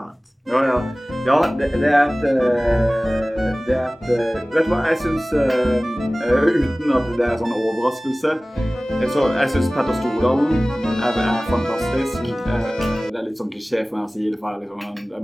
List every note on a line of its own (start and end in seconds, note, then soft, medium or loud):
0.46 0.60 C5 medium
0.61 0.91 A4 medium
0.76 0.90 A1 medium
0.76 0.85 E3 medium
0.76 0.85 A3 medium
0.76 0.85 C4 medium
0.76 0.85 E4 medium
0.95 1.10 B4 medium
1.08 1.22 E1 soft
1.08 1.25 E3 soft
1.08 1.26 A3 medium
1.08 1.26 C4 medium
1.08 1.26 E4 medium
1.08 1.26 C5 medium
1.27 1.41 D5 medium
1.41 1.55 A1 soft
1.41 1.58 E3 medium
1.41 1.58 A3 medium
1.41 1.58 C4 medium
1.41 1.59 E4 medium
1.41 1.50 E5 medium
1.59 1.65 D2 soft
1.59 1.92 C5 medium
1.66 1.69 D#2 soft
1.70 1.73 E2 medium
1.70 1.88 F2 medium
1.70 1.82 D3 medium
1.70 1.83 A3 medium
1.70 1.83 C4 medium
1.70 1.83 F4 medium
1.93 2.07 D5 medium
2.06 2.20 C2 soft
2.06 2.23 D3 soft
2.06 2.23 A3 medium
2.06 2.23 C4 medium
2.06 2.23 F4 medium
2.06 2.23 E5 medium
2.25 2.31 F5 medium
2.38 2.53 F2 soft
2.38 2.55 D3 soft
2.38 2.55 A3 soft
2.38 2.56 C4 medium
2.38 2.56 F4 medium
2.38 2.47 D5 medium
2.57 2.63 G#1 soft
2.57 2.89 B4 medium
2.63 2.66 A1 soft
2.63 2.70 A#1 medium
2.70 2.85 B1 medium
2.70 2.80 B2 medium
2.70 2.80 D#3 medium
2.70 2.80 A3 medium
2.70 2.80 B3 medium
2.70 2.80 F#4 medium
2.89 3.05 C#5 medium
3.02 3.17 F#1 soft
3.02 3.20 B2 medium
3.02 3.20 D#3 medium
3.02 3.20 A3 medium
3.02 3.20 B3 medium
3.02 3.21 F#4 medium
3.02 3.19 D#5 medium
3.21 3.28 E5 medium
3.35 3.50 B1 soft
3.35 3.52 B2 soft
3.35 3.53 D#3 medium
3.35 3.53 A3 medium
3.35 3.53 B3 medium
3.35 3.53 F#4 medium
3.35 3.52 F#5 medium
3.53 3.86 D5 medium
3.68 3.83 E2 medium
3.68 3.77 B2 medium
3.68 3.77 E3 medium
3.68 3.77 G#3 medium
3.68 3.77 B3 medium
3.68 3.78 E4 medium
3.86 3.93 E5 medium
4.00 4.15 B1 soft
4.00 4.18 B2 soft
4.00 4.18 E3 soft
4.00 4.18 G#3 medium
4.00 4.18 B3 medium
4.00 4.19 E4 medium
4.00 4.17 F5 medium
4.18 4.33 G#5 medium
4.33 4.47 E2 soft
4.33 4.51 B2 soft
4.33 4.51 E3 medium
4.33 4.51 G#3 soft
4.33 4.51 B3 soft
4.33 4.51 E4 medium
4.33 4.42 E5 medium
4.51 4.84 B4 medium
4.67 4.80 A1 medium
4.67 4.76 E3 medium
4.67 4.76 A3 medium
4.67 4.76 B3 medium
4.67 4.76 E4 medium
4.83 4.98 C5 medium
4.99 5.13 E1 medium
4.99 5.16 E3 medium
4.99 5.16 A3 medium
4.99 5.17 B3 medium
4.99 5.17 E4 medium
4.99 5.16 D5 medium
5.16 5.31 E5 medium
5.31 5.46 A1 medium
5.31 5.49 E3 medium
5.31 5.49 A3 soft
5.31 5.49 B3 medium
5.31 5.49 E4 medium
5.31 5.49 E5 medium
5.49 5.82 C5 medium
5.64 5.78 D2 medium
5.64 5.73 D3 medium
5.64 5.73 F3 medium
5.64 5.73 A3 medium
5.64 5.74 D4 medium
5.64 5.74 E4 medium
5.83 5.97 D5 medium
5.96 6.11 A1 medium
5.96 6.14 D3 medium
5.96 6.14 F3 medium
5.96 6.14 A3 medium
5.96 6.14 D4 medium
5.96 6.14 E4 medium
5.96 6.06 E5 medium
6.14 6.30 F5 medium
6.28 6.43 D2 soft
6.28 6.46 D3 soft
6.28 6.46 F3 medium
6.28 6.46 A3 medium
6.28 6.46 D4 medium
6.28 6.46 E4 medium
6.28 6.45 D5 medium
6.47 6.76 B4 medium
6.61 6.75 E2 medium
6.61 6.70 B2 medium
6.61 6.70 E3 medium
6.61 6.70 G#3 medium
6.61 6.71 B3 medium
6.61 6.71 E4 medium
6.80 7.12 B4 medium
6.93 7.08 B1 soft
6.93 7.10 B2 soft
6.93 7.11 E3 medium
6.93 7.11 G#3 medium
6.93 7.11 B3 medium
6.93 7.11 E4 medium
7.12 7.15 C5 medium
7.20 7.28 D5 medium
7.25 7.40 E2 soft
7.25 7.43 B2 medium
7.25 7.43 E3 soft
7.25 7.43 G#3 medium
7.25 7.43 B3 soft
7.25 7.43 E4 medium
7.25 7.35 E5 medium
7.45 8.21 A5 medium
8.25 8.39 C4 medium
8.41 8.74 A3 medium
8.55 8.70 A1 medium
8.55 8.65 E3 medium
8.55 8.70 A3 medium
8.55 8.65 A3 medium
8.55 8.70 C4 medium
8.55 8.65 C4 medium
8.55 8.70 E4 medium
8.55 8.65 E4 medium
8.55 9.56 C5 medium
8.74 8.81 B3 medium
8.88 9.03 E1 medium
8.88 9.06 E3 medium
8.88 9.02 A3 soft
8.88 9.06 A3 medium
8.88 9.02 C4 soft
8.88 9.06 C4 medium
8.88 9.04 C4 medium
8.88 9.02 E4 soft
8.88 9.06 E4 medium
9.05 9.22 D4 medium
9.20 9.35 A1 soft
9.20 9.38 E3 medium
9.20 9.35 A3 medium
9.20 9.38 A3 medium
9.20 9.35 C4 soft
9.20 9.38 C4 medium
9.20 9.35 E4 medium
9.20 9.38 E4 medium
9.20 9.37 E4 medium
9.37 9.67 C4 medium
9.53 9.67 F2 medium
9.53 9.62 D3 medium
9.53 9.67 A3 medium
9.53 9.62 A3 medium
9.53 9.63 C4 medium
9.53 9.67 D4 medium
9.53 9.67 F4 medium
9.53 9.63 F4 medium
9.53 10.52 A4 medium
9.70 9.87 D4 medium
9.86 10.00 C2 medium
9.86 10.03 D3 medium
9.86 9.99 A3 soft
9.86 10.03 A3 medium
9.86 10.04 C4 medium
9.86 9.99 D4 soft
9.86 10.01 E4 medium
9.86 10.00 F4 medium
9.86 10.04 F4 medium
10.03 10.17 F4 medium
10.18 10.32 F2 medium
10.18 10.35 D3 medium
10.18 10.32 A3 soft
10.18 10.35 A3 medium
10.18 10.36 C4 medium
10.18 10.32 D4 soft
10.18 10.26 D4 medium
10.18 10.32 F4 medium
10.18 10.36 F4 medium
10.36 10.65 B3 medium
10.50 10.64 B1 medium
10.50 10.60 B2 medium
10.50 10.60 D#3 medium
10.50 10.64 A3 medium
10.50 10.60 A3 medium
10.50 10.64 B3 medium
10.50 10.60 B3 medium
10.50 10.64 D#4 medium
10.50 10.60 F#4 medium
10.50 10.85 B4 medium
10.69 10.75 C#4 medium
10.82 10.97 F#1 medium
10.82 11.00 B2 medium
10.82 11.00 D#3 medium
10.82 10.96 A3 soft
10.82 11.00 A3 medium
10.82 10.96 B3 soft
10.82 11.00 B3 medium
10.82 10.97 D#4 medium
10.82 10.91 D#4 medium
10.82 11.00 F#4 medium
10.82 11.48 C#5 medium
11.01 11.15 E4 medium
11.14 11.29 B1 medium
11.14 11.32 B2 medium
11.14 11.32 D#3 medium
11.14 11.29 A3 soft
11.14 11.32 A3 medium
11.14 11.29 B3 soft
11.14 11.32 B3 medium
11.14 11.29 D#4 medium
11.14 11.32 F#4 medium
11.14 11.33 F#4 medium
11.32 11.62 D4 medium
11.47 11.62 E2 medium
11.47 11.57 B2 medium
11.47 11.57 E3 medium
11.47 11.61 G#3 medium
11.47 11.57 G#3 medium
11.47 11.61 B3 medium
11.47 11.57 B3 medium
11.47 11.61 E4 medium
11.47 11.57 E4 medium
11.47 12.25 B4 medium
11.64 11.81 E4 medium
11.79 11.94 B1 soft
11.79 11.97 B2 medium
11.79 11.97 E3 medium
11.79 11.94 G#3 soft
11.79 11.97 G#3 medium
11.79 11.94 B3 soft
11.79 11.97 B3 medium
11.79 11.94 E4 soft
11.79 11.97 E4 medium
11.79 11.95 F4 medium
11.97 12.13 G#4 medium
12.12 12.26 E2 medium
12.12 12.30 B2 medium
12.12 12.30 E3 medium
12.12 12.26 G#3 soft
12.12 12.30 G#3 medium
12.12 12.26 B3 soft
12.12 12.30 B3 medium
12.12 12.26 E4 medium
12.12 12.30 E4 medium
12.12 12.21 E4 medium
12.30 12.60 B3 medium
12.44 12.59 A1 medium
12.44 12.54 E3 medium
12.44 12.54 A3 medium
12.44 12.59 A3 medium
12.44 12.54 B3 medium
12.44 12.59 B3 medium
12.44 12.59 E4 medium
12.44 12.54 E4 medium
12.44 13.10 B4 medium
12.63 12.70 C4 medium
12.77 12.92 E1 medium
12.77 12.95 E3 medium
12.77 12.91 A3 soft
12.77 12.95 A3 medium
12.77 12.91 B3 soft
12.77 12.95 B3 medium
12.77 12.94 D4 medium
12.77 12.91 E4 medium
12.77 12.95 E4 medium
12.96 13.10 E4 medium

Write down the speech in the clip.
annet. Ja, ja. Ja, det, det er et eh, Det er et eh, Vet du hva, jeg syns Uten at det er sånn overraskelse eh, så jeg syns Petter Stordalen Mm. er, er fantastisk. Mm. Eh, det er litt sånn klisjé for meg å si det, for liksom, det er